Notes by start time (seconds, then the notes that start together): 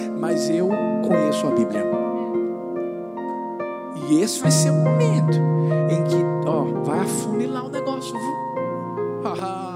Already playing: A3 F4 C5 D5 F5
0.29 D#5
0.70 D#5 A5
1.11 C5 D#5
1.51 F4
1.74 D#5
1.92 A#3 D5
2.34 F4
2.76 D5
3.17 A#5
3.59 D5
4.02 F4
4.44 D#3 D#5
4.85 A#3 C5
5.28 F4 A#4
5.70 D#5
5.91 C5
6.11 F4 A#4
6.52 A#3
6.75 G4
6.93 A#3 G#4
7.33 G#4
7.75 C5
8.15 A#5
8.56 C5
8.97 G#4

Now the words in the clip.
mas eu conheço a Bíblia. E esse vai ser o momento em que, ó, vai afunilar o negócio, viu?